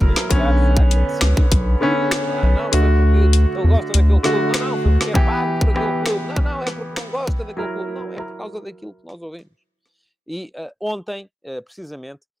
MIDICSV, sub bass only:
0, 0, Header, 1, 2, 480
1, 0, Start_track
1, 0, Tempo, 606061
1, 240, Time_signature, 4, 2, 24, 8
1, 9658, End_track
2, 0, Start_track
2, 0, Title_t, "Sub bass"
2, 0, Program_c, 0, 38
2, 3, Note_on_c, 0, 30, 92
2, 101, Note_off_c, 0, 30, 0
2, 242, Note_on_c, 0, 35, 109
2, 818, Note_off_c, 0, 35, 0
2, 962, Note_on_c, 0, 37, 97
2, 1061, Note_off_c, 0, 37, 0
2, 1201, Note_on_c, 0, 35, 106
2, 1389, Note_off_c, 0, 35, 0
2, 1920, Note_on_c, 0, 35, 92
2, 2020, Note_off_c, 0, 35, 0
2, 2161, Note_on_c, 0, 38, 111
2, 2738, Note_off_c, 0, 38, 0
2, 2881, Note_on_c, 0, 40, 96
2, 2980, Note_off_c, 0, 40, 0
2, 3120, Note_on_c, 0, 38, 117
2, 3308, Note_off_c, 0, 38, 0
2, 3841, Note_on_c, 0, 38, 88
2, 3940, Note_off_c, 0, 38, 0
2, 9658, End_track
0, 0, End_of_file